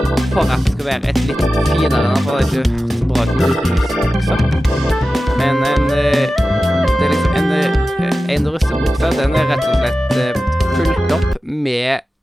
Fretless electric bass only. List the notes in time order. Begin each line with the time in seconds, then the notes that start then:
0.03 C2
0.40 B1
0.67 A#1
0.91 muted fretless electric bass stroke
1.04 A#1
1.40 A1
1.66 D2
2.02 G2
2.39 D2
2.65 A#2
3.01 A#1
3.39 F2
3.64 F2
3.90 muted fretless electric bass stroke
4.02 A#1
4.39 D2
4.64 C2
5.00 C2
5.27 muted fretless electric bass stroke
5.37 C3
5.63 muted fretless electric bass stroke
5.76 C2
6.12 C3
6.39 muted fretless electric bass stroke
6.50 A2
6.62 F2
6.98 F2
7.36 F3
7.75 C2
7.98 F3
8.35 D2
8.61 C2
8.97 C2
9.23 muted fretless electric bass stroke
9.35 C3
9.61 muted fretless electric bass stroke
9.73 C2
10.10 C3
10.35 muted fretless electric bass stroke
10.47 E2
10.60 F2
10.97 F2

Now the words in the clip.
For at det skal være et litt finere navn, for det har ikke hørt så bra ut med rusbuksa. Men en eh, Det er liksom En, eh, en russebukse, den er rett og slett eh, fulgt opp med